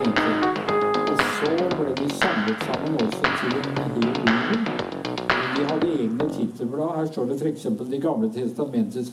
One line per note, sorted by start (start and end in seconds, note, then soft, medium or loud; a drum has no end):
0.04 0.15 G#1 medium
0.04 0.12 D#4 medium
0.04 closed hi-hat medium
0.16 0.28 G#1 loud
0.16 0.22 B3 loud
0.16 0.43 D#4 medium
0.16 kick loud
0.16 clap loud
0.16 closed hi-hat medium
0.30 0.41 G#1 medium
0.30 0.38 G#3 medium
0.42 0.51 D#3 loud
0.42 0.48 F#4 medium
0.42 kick medium
0.42 closed hi-hat medium
0.56 0.66 G#1 medium
0.56 0.64 G#3 medium
0.56 closed hi-hat medium
0.56 high tom medium
0.68 0.79 G#1 loud
0.68 0.76 D#3 medium
0.68 1.41 G#4 medium
0.68 kick loud
0.68 closed hi-hat medium
0.81 0.92 G#1 medium
0.81 0.89 G#3 medium
0.81 closed hi-hat soft
0.94 1.05 G#1 medium
0.94 1.02 B3 medium
0.94 closed hi-hat medium
1.07 1.18 G#1 medium
1.07 1.15 D#4 medium
1.07 closed hi-hat medium
1.20 1.30 G#1 loud
1.20 1.25 B3 loud
1.20 kick loud
1.20 clap loud
1.20 closed hi-hat medium
1.33 1.41 G#3 medium
1.33 closed hi-hat soft
1.45 1.56 G#1 medium
1.45 1.53 D#3 loud
1.45 closed hi-hat medium
1.58 1.69 F#1 medium
1.58 1.66 G#3 medium
1.58 closed hi-hat medium
1.71 1.82 F#1 loud
1.71 kick loud
1.71 closed hi-hat medium
1.84 1.95 F#1 medium
1.97 2.07 F#1 medium
1.97 closed hi-hat medium
2.10 2.20 F#1 medium
2.10 closed hi-hat medium
2.22 2.33 F#1 loud
2.22 kick loud
2.22 clap loud
2.22 closed hi-hat medium
2.35 2.46 F#1 medium
2.48 closed hi-hat medium
2.61 2.71 F#1 medium
2.61 closed hi-hat medium
2.61 high tom medium
2.74 2.84 F#1 loud
2.74 kick loud
2.74 closed hi-hat medium
2.86 2.97 F#1 medium
2.86 closed hi-hat soft
2.99 3.10 F#1 loud
2.99 closed hi-hat medium
3.12 3.23 F#1 medium
3.12 closed hi-hat medium
3.25 3.36 F#1 loud
3.25 kick loud
3.25 clap loud
3.25 closed hi-hat medium
3.38 closed hi-hat soft
3.51 3.61 F#1 medium
3.51 closed hi-hat medium
3.64 3.74 E1 medium
3.64 closed hi-hat medium
3.76 3.87 B1 loud
3.76 kick loud
3.76 closed hi-hat medium
3.89 4.00 B1 medium
4.02 4.12 B1 medium
4.02 closed hi-hat medium
4.02 high tom medium
4.15 4.25 B1 medium
4.15 closed hi-hat medium
4.28 4.38 B1 loud
4.28 kick loud
4.28 clap loud
4.28 closed hi-hat medium
4.40 4.51 B1 medium
4.40 closed hi-hat soft
4.53 kick medium
4.53 closed hi-hat medium
4.66 4.77 B1 medium
4.66 closed hi-hat medium
4.66 high tom medium
4.79 4.89 F#1 loud
4.79 kick loud
4.79 closed hi-hat medium
4.92 5.02 F#1 medium
4.92 closed hi-hat soft
5.05 5.15 B1 loud
5.05 closed hi-hat medium
5.17 5.28 B1 medium
5.17 closed hi-hat soft
5.30 5.41 B1 loud
5.30 kick loud
5.30 clap loud
5.30 closed hi-hat medium
5.43 closed hi-hat soft
5.56 5.66 B1 medium
5.56 closed hi-hat medium
5.69 5.79 B1 medium
5.69 closed hi-hat soft
5.82 5.96 F#1 loud
5.82 kick loud
6.20 6.44 F#1 loud
6.20 kick loud